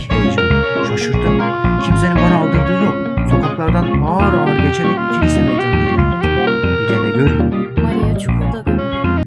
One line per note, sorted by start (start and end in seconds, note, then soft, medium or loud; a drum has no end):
0.01 muted clean electric guitar stroke soft
0.10 0.22 A#1 medium
0.10 0.20 A#3 medium
0.10 0.31 C#4 loud
0.10 0.31 C#5 loud
0.10 muted clean electric guitar stroke soft
0.24 0.45 G#3 medium
0.24 0.45 C4 medium
0.24 0.45 C#4 medium
0.24 0.45 F4 medium
0.24 0.36 F4 medium
0.24 0.36 G#4 medium
0.24 0.37 C#5 medium
0.37 0.85 A#4 loud
0.37 muted clean electric guitar stroke soft
0.50 0.60 C#2 medium
0.50 0.58 G#3 medium
0.50 0.60 A#3 medium
0.50 0.60 A#4 medium
0.62 0.83 C#4 loud
0.62 0.83 C#5 loud
0.62 muted clean electric guitar stroke soft
0.75 0.96 G#3 medium
0.75 0.84 G#3 medium
0.75 0.96 C4 medium
0.75 0.96 C#4 medium
0.75 0.97 F4 medium
0.75 0.87 F4 medium
0.75 0.87 G#4 medium
0.75 0.88 C#5 medium
0.88 1.12 G#4 medium
0.88 muted clean electric guitar stroke soft
1.01 1.09 A#3 medium
1.01 muted clean electric guitar stroke soft
1.14 1.34 A#1 medium
1.14 1.42 G#4 medium
1.14 muted clean electric guitar stroke soft
1.26 1.47 G#3 medium
1.26 1.35 G#3 medium
1.26 1.47 C4 medium
1.26 1.47 C#4 medium
1.26 1.36 C#4 medium
1.26 1.47 F4 medium
1.26 1.36 C#5 medium
1.26 muted clean electric guitar stroke soft
1.39 1.48 G#3 medium
1.39 1.47 A#3 medium
1.39 1.55 F4 medium
1.39 1.90 F4 loud
1.39 1.54 G#4 medium
1.39 1.47 A#4 medium
1.39 1.52 C#5 medium
1.54 muted clean electric guitar stroke soft
1.64 1.75 A#1 medium
1.64 1.73 F3 medium
1.64 muted clean electric guitar stroke soft
1.78 1.98 G#3 medium
1.78 1.99 C4 medium
1.78 1.99 C#4 medium
1.78 1.99 F4 medium
1.78 1.89 F4 medium
1.78 1.90 G#4 medium
1.78 1.90 C#5 medium
1.78 muted clean electric guitar stroke soft
1.90 2.01 G#1 medium
1.90 2.18 F4 medium
1.90 muted clean electric guitar stroke soft
2.04 2.11 F3 medium
2.04 muted clean electric guitar stroke soft
2.15 2.26 A#1 loud
2.15 2.24 A#3 medium
2.15 2.36 C#4 loud
2.15 2.44 D#4 medium
2.15 2.36 C#5 loud
2.15 muted clean electric guitar stroke soft
2.29 2.50 G#3 medium
2.29 2.50 C4 medium
2.29 2.50 C#4 medium
2.29 2.50 F4 medium
2.29 2.39 F4 medium
2.29 2.40 G#4 medium
2.29 2.40 C#5 medium
2.40 2.55 C#4 medium
2.40 muted clean electric guitar stroke soft
2.54 2.64 C#2 loud
2.54 2.63 G#3 medium
2.54 2.64 A#3 medium
2.54 3.28 C#4 medium
2.54 2.64 A#4 medium
2.54 muted clean electric guitar stroke medium
2.65 2.86 C#4 loud
2.65 2.86 C#5 loud
2.65 muted clean electric guitar stroke soft
2.80 3.01 G#3 medium
2.80 2.88 G#3 medium
2.80 3.01 C4 medium
2.80 3.01 C#4 medium
2.80 3.01 F4 medium
2.80 2.91 F4 medium
2.80 2.91 G#4 medium
2.80 2.92 C#5 medium
2.92 muted clean electric guitar stroke soft
3.05 3.13 A#3 medium
3.05 muted clean electric guitar stroke soft
3.17 3.38 A#1 medium
3.17 muted clean electric guitar stroke soft
3.30 3.52 G#3 medium
3.30 3.39 G#3 medium
3.30 3.52 C4 medium
3.30 3.40 C#4 medium
3.30 3.52 C#4 medium
3.30 3.52 F4 loud
3.30 3.40 C#5 medium
3.30 muted clean electric guitar stroke soft
3.42 3.51 G#3 medium
3.42 3.52 G#3 medium
3.42 3.58 F4 medium
3.42 3.56 G#4 medium
3.42 3.51 G#4 medium
3.42 3.55 D#5 medium
3.56 muted clean electric guitar stroke soft
3.68 3.79 A#1 medium
3.68 3.77 F3 medium
3.68 muted clean electric guitar stroke soft
3.81 4.02 G#3 medium
3.81 4.03 C4 medium
3.81 4.03 C#4 medium
3.81 4.03 F4 loud
3.81 3.93 F4 medium
3.81 3.94 G#4 medium
3.81 3.94 C#5 loud
3.81 muted clean electric guitar stroke soft
3.94 4.05 C#2 medium
3.94 muted clean electric guitar stroke soft
4.08 4.15 G#3 medium
4.08 muted clean electric guitar stroke soft
4.19 4.30 D#2 loud
4.19 4.28 A#3 medium
4.19 4.44 F4 medium
4.19 muted clean electric guitar stroke soft
4.32 4.53 G3 medium
4.32 4.54 A#3 medium
4.32 4.54 C#4 medium
4.32 4.54 F4 medium
4.32 4.43 F4 medium
4.32 4.44 G4 medium
4.32 4.45 C#5 medium
4.45 4.99 G4 medium
4.45 muted clean electric guitar stroke soft
4.58 4.68 F2 loud
4.58 4.67 G3 medium
4.58 muted clean electric guitar stroke medium
4.70 muted clean electric guitar stroke soft
4.84 5.05 G3 medium
4.84 4.92 G3 medium
4.84 5.05 A#3 medium
4.84 5.05 C#4 medium
4.84 5.05 F4 medium
4.84 4.94 F4 medium
4.84 4.95 G4 medium
4.84 4.95 C#5 medium
4.95 5.23 F4 medium
4.95 muted clean electric guitar stroke soft
5.09 5.18 A#3 medium
5.09 muted clean electric guitar stroke soft
5.20 5.43 D#2 loud
5.20 5.60 D#4 loud
5.20 muted clean electric guitar stroke soft
5.34 5.56 G3 medium
5.34 5.43 G3 medium
5.34 5.56 A#3 medium
5.34 5.56 C#4 medium
5.34 5.56 F4 medium
5.34 muted clean electric guitar stroke medium
5.46 5.56 G3 medium
5.46 5.62 F4 medium
5.46 5.60 G4 medium
5.46 5.59 C#5 medium
5.59 5.97 G4 loud
5.59 muted clean electric guitar stroke soft
5.72 5.84 D#2 loud
5.72 5.81 F3 medium
5.72 muted clean electric guitar stroke soft
5.85 6.07 G3 medium
5.85 6.07 A#3 medium
5.85 6.07 C#4 medium
5.85 5.97 F4 medium
5.85 6.07 F4 medium
5.85 5.98 G4 medium
5.85 5.98 C#5 medium
5.85 muted clean electric guitar stroke soft
5.97 6.09 C#2 medium
5.97 6.23 F4 medium
5.97 muted clean electric guitar stroke soft
6.12 6.20 F3 medium
6.12 muted clean electric guitar stroke soft
6.21 6.35 D#2 loud
6.21 6.32 A#3 medium
6.21 6.47 G4 loud
6.21 muted clean electric guitar stroke soft
6.36 6.58 G3 medium
6.36 6.58 A#3 medium
6.36 6.58 C#4 medium
6.36 6.58 F4 medium
6.36 6.48 F4 medium
6.36 6.48 G4 medium
6.36 6.49 C#5 medium
6.47 7.46 A#4 loud
6.47 muted clean electric guitar stroke medium
6.62 6.73 F2 medium
6.62 6.71 G3 medium
6.62 muted clean electric guitar stroke soft
6.74 muted clean electric guitar stroke soft
6.87 7.09 G3 medium
6.87 6.96 G3 medium
6.87 7.09 A#3 medium
6.87 7.09 C#4 medium
6.87 6.99 F4 medium
6.87 7.10 F4 medium
6.87 7.00 G4 medium
6.87 7.00 C#5 medium
7.00 muted clean electric guitar stroke soft
7.14 7.22 A#3 medium
7.14 muted clean electric guitar stroke soft
7.26 7.47 D#2 medium
7.26 muted clean electric guitar stroke soft
7.39 7.60 G3 medium
7.39 7.48 G3 medium
7.39 7.60 A#3 medium
7.39 7.60 C#4 medium
7.39 7.60 F4 loud
7.39 muted clean electric guitar stroke soft
7.51 7.60 G3 medium
7.51 7.67 F4 medium
7.51 7.65 G4 medium
7.51 7.76 G4 medium
7.51 7.64 D#5 medium
7.65 muted clean electric guitar stroke soft
7.77 7.88 D#2 medium
7.77 7.86 F3 medium
7.77 8.01 A#4 medium
7.77 muted clean electric guitar stroke medium
7.90 8.11 G3 medium
7.90 8.11 A#3 medium
7.90 8.11 C#4 medium
7.90 8.12 F4 medium
7.90 8.01 F4 medium
7.90 8.01 G4 medium
7.90 8.02 C#5 medium
7.90 muted clean electric guitar stroke soft
8.02 8.13 G#1 medium
8.02 8.26 D#5 medium
8.02 muted clean electric guitar stroke soft
8.16 8.23 G3 medium
8.16 muted clean electric guitar stroke soft
8.28 8.49 A#1 medium
8.28 muted clean electric guitar stroke soft
8.41 8.51 F4 medium
8.41 8.52 G#4 medium
8.41 8.52 C#5 medium
8.52 muted clean electric guitar stroke soft
8.66 8.77 D#2 medium
8.66 8.82 G#3 medium
8.66 8.82 C4 medium
8.66 8.82 C#4 medium
8.66 8.82 F4 loud
8.66 muted clean electric guitar stroke soft
8.78 9.02 C#4 medium
8.78 muted clean electric guitar stroke soft
8.92 9.03 F4 medium
8.92 9.03 G#4 medium
8.92 9.04 C#5 medium
8.92 muted slap bass stroke soft
9.04 9.23 F2 medium
9.04 9.15 G#3 medium
9.04 9.15 C4 medium
9.04 9.15 C#4 medium
9.04 9.19 F4 medium
9.04 9.16 F4 medium
9.04 muted clean electric guitar stroke soft
9.17 9.23 D#4 medium
9.17 muted clean electric guitar stroke soft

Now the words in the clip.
heyecan. Şaşırdım. Kimsenin bana aldırdığı yok. Sokaklardan ağır ağır geçerek kilise meydanına ilerledim. Bir de ne göreyim. Maria çukurda gömülü.